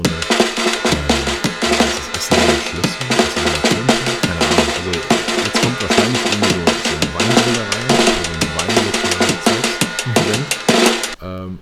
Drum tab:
RD |x---x---x---x---x---x---x---x---|x---x---x---x---x-x-xxx-x-x-x-x-|x---x---x---x---x---x---x---x---|x---x---x---x---x-x-x---x---x---|
HH |x---x---x---x---x---x---x---x---|x---x---x---x---x---x---x---x---|x---x---x---x---x---x---x---x---|x---x---x---x---x---x---x---x---|
SD |------o-o---o-o---o-----o---o---|----o-o-o-o---------ooo-o-------|------o-o---o-o---o-----o---o---|----o-o-o-o---------o---o-o---o-|
BD |o-------------------o-----------|o-------------------o-----------|o-------------------o-----------|o-------------------o-----------|

RD |x---x---x---x---x---x---x---x---|x---x---x---x---x-x-xxx-x-x-x-x-|x---x---x---x---x---x---x---x---|x-------x---x---x-x-xxxxx-x-x---|
HH |x---x---x---x---x---x---x---x---|x---x---x---x---x---x---x---x---|x---x---x---x---x---x---x---x---|x---x---x---x---x---x---x---x---|
SD |------o-o---o-o---o-----o---o---|----o-o-o-o---------ooo-o-------|------o-o---o-o---o-----o---o---|--------o-o---------ooooo-------|
BD |o-------------------o-----------|o-------------------o-----------|o-------------------o-----------|o-----------o-------o-----------|